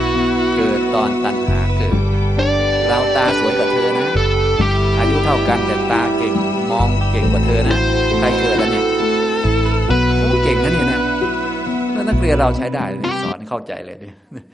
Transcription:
0.00 1.44 B1 loud
0.00 0.57 F#3 medium
0.00 0.14 B3 medium
0.00 0.81 B3 medium
0.00 0.13 E4 medium
0.00 1.21 E4 loud
0.00 1.43 F#4 medium
0.00 0.36 B4 medium
0.00 1.89 B4 medium
0.00 1.89 E5 medium
0.00 1.89 F#5 medium
0.00 1.89 E6 medium
0.14 0.57 B3 medium
0.14 1.02 E4 medium
0.36 1.69 B4 medium
0.58 1.91 F#3 medium
0.58 1.01 B3 soft
0.81 1.25 B3 medium
1.02 1.89 B3 soft
1.02 1.46 E4 medium
1.25 2.13 B3 medium
1.47 1.89 F#1 medium
1.47 2.01 E4 medium
1.47 1.63 F#4 medium
1.70 3.03 B4 medium
1.91 4.10 G1 loud
1.91 3.25 G3 medium
1.91 4.55 G3 medium
1.91 4.55 G4 loud
1.91 4.56 A4 medium
1.91 4.56 G5 medium
1.91 9.84 B5 medium
1.91 4.56 D6 medium
2.13 2.59 B3 medium
2.36 2.80 D4 medium
2.36 3.25 D4 medium
2.36 3.29 D5 loud
2.59 3.48 B3 medium
2.81 3.68 D4 medium
2.81 3.70 G4 medium
3.03 4.35 A4 medium
3.25 4.58 G3 medium
3.25 4.55 D4 soft
3.25 4.16 B4 medium
3.48 3.92 B3 medium
3.70 4.13 D4 medium
3.70 4.57 G4 soft
3.92 4.80 B3 medium
4.14 4.56 F#1 medium
4.14 4.67 D4 medium
4.14 4.61 A4 medium
4.37 4.67 A4 medium
4.57 6.75 G1 loud
4.57 7.19 G3 medium
4.57 5.89 G3 medium
4.57 5.46 G3 medium
4.57 5.47 E4 medium
4.57 7.20 E5 medium
4.57 12.52 E6 medium
4.61 6.76 G4 medium
4.81 5.24 B3 medium
5.03 5.47 E4 medium
5.03 5.90 E4 medium
5.24 6.12 B3 medium
5.47 6.33 G3 medium
5.47 6.35 E4 medium
5.47 5.91 F#4 loud
5.69 7.00 G4 medium
5.90 7.32 G3 medium
5.90 6.96 E4 medium
5.90 7.19 E4 soft
6.13 6.57 B3 medium
6.35 7.20 G3 medium
6.35 6.78 E4 medium
6.57 7.22 B3 medium
6.78 7.21 G1 medium
6.78 7.66 E4 medium
7.01 7.32 G4 medium
7.22 9.40 A1 loud
7.22 8.09 A3 medium
7.22 9.85 C4 medium
7.22 7.44 C4 medium
7.22 9.40 F#4 loud
7.22 9.85 A4 medium
7.45 7.88 C4 medium
7.66 8.53 E4 medium
7.66 8.10 E4 medium
7.71 8.59 C5 loud
7.89 8.53 C4 medium
8.11 8.98 A3 medium
8.11 8.99 E4 medium
8.33 9.65 B4 medium
8.54 8.75 C4 medium
8.54 9.84 E4 medium
8.59 9.90 A4 medium
8.77 9.21 C4 medium
8.99 9.85 A3 medium
8.99 9.43 E4 medium
9.22 9.97 C4 medium
9.43 9.86 A1 medium
9.43 10.33 E4 medium
9.43 9.88 E4 medium
9.66 11.00 B4 medium
9.88 12.08 B1 loud
9.88 11.21 F#3 medium
9.88 10.75 B3 medium
9.88 10.78 F#4 medium
9.88 12.54 B4 medium
9.88 11.64 B4 medium
9.88 12.54 E5 medium
9.88 12.55 F#5 medium
10.11 10.55 B3 medium
10.33 10.76 E4 medium
10.33 11.20 F#4 medium
10.55 11.45 B3 medium
10.77 11.65 B3 medium
10.77 11.22 D4 medium
10.77 11.66 E4 medium
11.00 12.34 B4 medium
11.21 12.66 F#3 medium
11.21 11.85 E4 medium
11.21 12.52 F#4 medium
11.45 11.89 B3 medium
11.66 12.54 B3 medium
11.66 12.11 E4 medium
11.89 13.16 B3 medium
12.12 12.54 B1 medium
12.12 13.16 E4 medium
12.12 12.54 F#4 medium
12.34 13.16 B4 medium
12.56 13.01 C3 soft
12.80 13.24 G3 soft
13.03 13.34 C3 soft
13.03 13.34 G4 medium
13.25 13.34 G3 soft

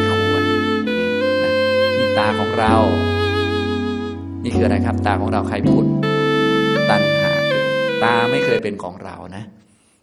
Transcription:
0.00 2.63 G2 medium
0.00 2.64 A3 medium
0.00 2.64 C4 medium
0.00 2.65 D4 medium
0.00 2.68 F4 medium
0.00 0.81 A4 loud
0.87 1.23 B4 medium
1.21 2.33 C5 loud
2.31 2.70 A4 medium
2.67 4.49 F#2 medium
2.67 4.49 G#3 medium
2.67 4.50 B3 medium
2.67 4.50 C#4 medium
2.67 4.16 G#4 medium
2.71 4.51 E4 medium
4.53 5.64 F#2 medium
4.53 5.64 G#3 medium
4.53 4.61 A#3 soft
4.53 5.65 C#4 soft
4.53 5.65 F#4 medium
4.61 5.68 B3 medium
5.63 8.56 D3 medium
5.63 8.56 G3 medium
5.63 8.57 A3 medium
5.63 8.57 C4 medium
5.68 8.58 E4 medium
6.03 6.78 A4 medium
6.76 7.53 D5 loud
7.51 7.90 C5 medium
7.89 8.59 B4 loud

